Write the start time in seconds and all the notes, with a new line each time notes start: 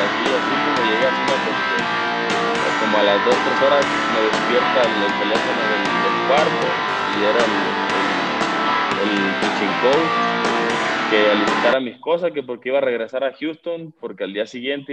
Already playing: D2 A2 D3
0.01 D1
0.25 D1, snare, open hi-hat
0.51 D1 D2 A2 D3
0.76 C2 C3 G3 C4, kick, open hi-hat
1.02 C2, kick
1.27 C2, snare, open hi-hat
1.52 C2 C3 G3 C4
1.77 A#1 A#2 F3 A#3, kick, open hi-hat
2.05 A#1
2.29 A#1, snare, open hi-hat
2.54 G1 G2 D3 G3, kick, crash
2.81 G1
3.07 G1
3.31 G1 G2 D3 G3, snare, open hi-hat
3.58 G1
3.81 D1 D2 A2 D3, kick, crash
4.08 D1
4.33 D1, snare, open hi-hat
4.58 D1 D2 A2 D3
4.82 C2 C3 G3 C4, kick, open hi-hat
5.09 C2, kick
5.35 C2, snare, open hi-hat
5.59 C2 C3 G3 C4
5.84 A#1 A#2 F3 A#3, kick, open hi-hat
6.11 A#1
6.36 A#1, snare, open hi-hat
6.62 G1 G2 D3 G3, kick
6.88 G1, open hi-hat
7.13 G1, kick
7.37 G1 G2 D3 G3, snare, open hi-hat
7.65 G1
7.87 D1 D2 A2 D3, kick, crash
8.15 D1
8.40 D1, snare, open hi-hat
8.65 D1 D2 A2 D3
8.90 C2 C3 G3 C4, kick, open hi-hat
9.17 C2, kick
9.42 C2, snare, open hi-hat
9.68 A1 C3 G3 C4
9.93 A#1 A#2 F3 A#3, kick, open hi-hat
10.20 A#1
10.44 A#1, snare, open hi-hat
10.70 D1 D2 A2 D3, kick, crash
10.95 D1
11.21 D1
11.46 D1 D2 A2 D3, snare, open hi-hat